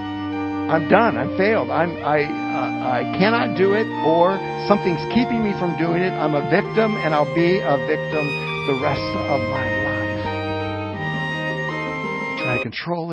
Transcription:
Already playing: cello G2, viola D4, violin A#4 F#5
0.30 violin A#4 G5
0.73 violin D5 D#5
1.09 violin D#5
1.15 violin C5 D5
1.60 violin A#4
2.04 cello A#2, viola D4, violin G5
2.82 viola D4, violin D5 F5
3.57 viola D4, violin A#4 A#5
3.94 viola D#4, violin A5
4.32 cello D2, viola F4, violin G5
5.08 viola F4, violin F5
5.42 violin G5
5.80 viola F4, violin A4 F5
6.62 cello D#2, violin G4 C6, viola G4
7.01 violin C5
7.38 viola G4, violin A#5
8.11 viola G4, violin A#4 D#6
8.47 violin D6
8.82 cello G2, viola D#4, violin C5 C6
9.53 viola D#4, violin A#5
10.23 viola D#4, violin A#4 G5
10.59 violin A4
10.96 cello D#2, viola G3, violin G4 A#5
11.13 viola C4
11.31 viola D#4, violin C5
11.50 viola G4
11.68 viola D#4, violin A4 C6
11.87 viola C4
12.03 viola G3, violin A#4
12.20 viola C4
12.37 viola D#4, violin C5 D#6
12.55 viola G4

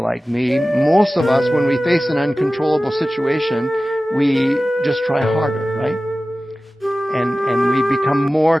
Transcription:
0.49 shakuhachi D5
1.19 koto B2, shakuhachi B4
2.36 shakuhachi G4
2.71 shakuhachi G#4
2.93 shakuhachi A4
4.34 shakuhachi B4
5.22 koto A2, shakuhachi A4
6.82 shakuhachi G4

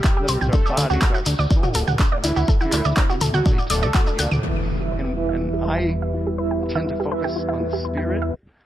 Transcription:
Already playing: analog synth lead G4
0.04 synth arpeggio sound E4, kick, clap, shekere
0.17 synth arpeggio sound G4
0.28 analog synth bass C2, synth arpeggio sound C5, open hi-hat, shekere
0.41 analog synth bass C2, synth arpeggio sound G5, mid tom, shekere
0.53 synth arpeggio sound D4, analog synth lead A4, kick, shekere
0.66 synth arpeggio sound D5, shekere
0.77 analog synth bass D2, synth arpeggio sound D4, open hi-hat, shekere
0.90 analog synth bass D2, synth arpeggio sound F#4, analog synth lead F#4, shekere
1.01 synth arpeggio sound A4, kick, clap, shekere
1.14 synth arpeggio sound F#5, shekere
1.26 analog synth bass D2, synth arpeggio sound D4, open hi-hat, shekere
1.39 analog synth bass D2, synth arpeggio sound D5, shekere
1.50 synth arpeggio sound D4, kick, shekere
1.63 synth arpeggio sound F#4, mid tom, shekere
1.74 analog synth bass D1, synth arpeggio sound A4, open hi-hat, shekere
1.88 analog synth bass D2, synth arpeggio sound F#5, mid tom, shekere
1.99 synth arpeggio sound D4, kick, clap, shekere
2.12 synth arpeggio sound D5
2.24 analog synth bass D2, synth arpeggio sound D4, analog synth lead E4, open hi-hat, shekere
2.36 analog synth bass D2, synth arpeggio sound F#4, shekere
2.48 synth arpeggio sound A4, kick, shekere
2.61 analog synth lead E4, synth arpeggio sound F#5, shekere
2.72 analog synth bass D2, synth arpeggio sound D4, clap, open hi-hat, shekere
2.85 analog synth bass D2, synth arpeggio sound D5, shekere
2.96 synth arpeggio sound D4, kick, clap, shekere
3.09 synth arpeggio sound F#4, shekere
3.21 analog synth bass D2, synth arpeggio sound A4, mid tom, open hi-hat, shekere
3.34 analog synth bass D2, analog synth lead F#4, synth arpeggio sound F#5, shekere
3.46 synth arpeggio sound D4, kick, mid tom, shekere
3.58 synth arpeggio sound D5, shekere
3.70 analog synth bass D1, analog synth lead A4, synth arpeggio sound D5, open hi-hat, shekere
3.82 analog synth bass D2, synth arpeggio sound D5, shekere
3.94 synth arpeggio sound F#4, kick, clap, shekere
4.07 synth arpeggio sound D4, shekere
4.19 analog synth bass D2, synth arpeggio sound F#5, open hi-hat, shekere
4.31 analog synth bass D2, synth arpeggio sound D6, mid tom, shekere
4.43 analog synth bass E2, analog synth pad E3 G3 B3 G4 B4, synth arpeggio sound E4, analog polysynth E4 B4 E5, impact
4.56 synth arpeggio sound E5
4.68 synth arpeggio sound E4
4.80 analog polysynth E4 B4 E5, synth arpeggio sound G4
4.92 synth arpeggio sound B4
5.05 synth arpeggio sound G5
5.16 synth arpeggio sound E4, analog polysynth E4 B4 E5
5.29 synth arpeggio sound E5
5.41 synth arpeggio sound E4
5.53 synth arpeggio sound G4
5.65 synth arpeggio sound B4
5.78 synth arpeggio sound G5
5.90 synth arpeggio sound E4
6.02 synth arpeggio sound E5
6.14 synth arpeggio sound E4
6.27 synth arpeggio sound G4
6.38 analog polysynth E4 B4 E5, synth arpeggio sound B4
6.51 synth arpeggio sound G5
6.63 synth arpeggio sound E4
6.75 analog polysynth E4 B4 E5, synth arpeggio sound E5
6.87 synth arpeggio sound E4
7.00 synth arpeggio sound G4
7.11 analog polysynth E4 B4 E5, synth arpeggio sound B4
7.24 synth arpeggio sound G5
7.36 synth arpeggio sound E4
7.49 synth arpeggio sound E5
7.60 synth arpeggio sound E4
7.73 synth arpeggio sound G4
7.85 synth arpeggio sound B4
7.97 synth arpeggio sound G5
8.09 synth arpeggio sound E4
8.22 synth arpeggio sound E5
8.33 analog synth bass B1, analog synth pad D#3 F#3 F#4, analog polysynth B3 F#4 B4, synth arpeggio sound D#4

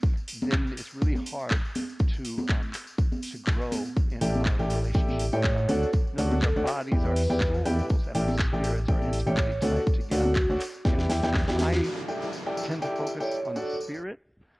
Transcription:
0.03 kick, tambourine
0.17 tambourine
0.28 open hi-hat, tambourine
0.42 tambourine, high conga
0.52 kick, clap, tambourine
0.67 tambourine
0.77 open hi-hat, tambourine
0.91 tambourine
1.02 kick, tambourine
1.15 tambourine, high conga
1.26 open hi-hat, tambourine
1.39 tambourine
1.50 kick, clap, tambourine
1.65 tambourine
1.75 open hi-hat, tambourine, high conga
1.89 tambourine
1.99 kick, tambourine
2.13 tambourine
2.25 open hi-hat, tambourine
2.38 tambourine, high conga
2.49 kick, clap, tambourine
2.62 tambourine
2.73 clap, open hi-hat, tambourine
2.87 tambourine
2.98 kick, tambourine
3.12 tambourine, high conga
3.22 open hi-hat, tambourine
3.36 tambourine
3.47 kick, clap, tambourine
3.61 tambourine
3.72 open hi-hat, tambourine, high conga
3.86 tambourine
3.97 kick, tambourine
4.10 tambourine
4.21 fm bass A1, grand piano E4 G4 A4 D5 G5, open hi-hat, tambourine
4.34 tambourine, high conga
4.46 kick, clap, tambourine
4.59 fm bass A1, grand piano E4 G4 A4 D5 G5, tambourine
4.70 open hi-hat, tambourine
4.84 tambourine
4.94 fm bass A1, grand piano E4 G4 A4 D5 G5, kick, tambourine
5.09 tambourine, high conga
5.20 open hi-hat, tambourine
5.32 fm bass A2, grand piano E4 G4 A4 D5 G5, vibraphone C#5, tambourine
5.44 kick, clap, tambourine
5.58 tambourine
5.69 fm bass D2, grand piano D4 F#4 A4 C#5 F#5, vibraphone A4, open hi-hat, tambourine, high conga
5.83 tambourine
5.93 kick, tambourine
6.07 tambourine
6.18 fm bass D2, grand piano D4 F#4 A4 C#5 F#5, open hi-hat, tambourine
6.31 tambourine, high conga
6.42 vibraphone A4, kick, clap, tambourine
6.56 fm bass D2, grand piano D4 F#4 A4 C#5 F#5, tambourine
6.67 clap, open hi-hat, tambourine
6.81 tambourine
6.92 fm bass E2, grand piano E4 G4 B4 D5 G5, kick, tambourine
7.05 vibraphone B4, tambourine, high conga
7.16 open hi-hat, tambourine
7.30 fm bass E2, grand piano E4 G4 B4 D5 G5, tambourine
7.41 kick, clap, tambourine
7.54 tambourine
7.65 fm bass E2, grand piano E4 G4 B4 D5 G5, open hi-hat, tambourine, high conga
7.79 tambourine
7.89 kick, tambourine
8.04 tambourine
8.15 fm bass A1, grand piano E4 G4 A4 D5 G5, open hi-hat, tambourine
8.28 tambourine, high conga
8.39 kick, clap, tambourine
8.53 fm bass A1, grand piano E4 G4 A4 D5 G5, tambourine
8.64 open hi-hat, tambourine
8.78 tambourine
8.88 fm bass A1, grand piano E4 G4 A4 D5 G5, kick, tambourine
9.02 tambourine, high conga
9.13 open hi-hat, tambourine
9.27 fm bass A1, grand piano E4 G4 A4 D5 G5, vibraphone C#5, tambourine
9.37 kick, clap, tambourine
9.52 tambourine
9.62 fm bass D2, grand piano D4 F#4 A4 C#5 F#5, vibraphone A4, open hi-hat, tambourine, high conga
9.76 tambourine
9.87 kick, tambourine
10.01 tambourine
10.11 fm bass D2, grand piano D4 F#4 A4 C#5 F#5, vibraphone F#4, open hi-hat, tambourine
10.25 tambourine, high conga
10.35 vibraphone F#4, kick, clap, tambourine
10.50 fm bass D2, grand piano D4 F#4 A4 C#5 F#5, tambourine
10.60 clap, open hi-hat, tambourine
10.74 tambourine
10.85 fm bass E2, grand piano E4 G4 B4 D5 G5, kick, snare, tambourine
10.99 snare, tambourine, high conga
11.10 fm bass E2, grand piano E4 G4 B4 D5 G5, snare, open hi-hat, tambourine
11.22 fm bass E2, grand piano E4 G4 B4 D5 G5, snare, tambourine
11.34 kick, snare, clap, tambourine
11.48 fm bass E2, grand piano E4 G4 B4 D5 G5, vibraphone F#4, snare, tambourine
11.59 snare, open hi-hat, tambourine, high conga
11.73 snare, tambourine
11.84 tambourine, downlifter
11.97 tambourine
12.08 grand piano E4 G4 A4 D5 G5, tambourine
12.22 tambourine
12.33 tambourine
12.46 grand piano E4 G4 A4 D5 G5
12.58 tambourine
12.71 tambourine
12.82 grand piano E4 G4 A4 D5 G5, tambourine
12.96 tambourine
13.07 tambourine
13.20 grand piano E4 G4 A4 D5 G5, vibraphone C#5, tambourine
13.31 tambourine
13.45 tambourine
13.56 grand piano D4 F#4 A4 C#5 F#5, vibraphone A4, tambourine
13.70 tambourine
13.81 tambourine
13.94 tambourine

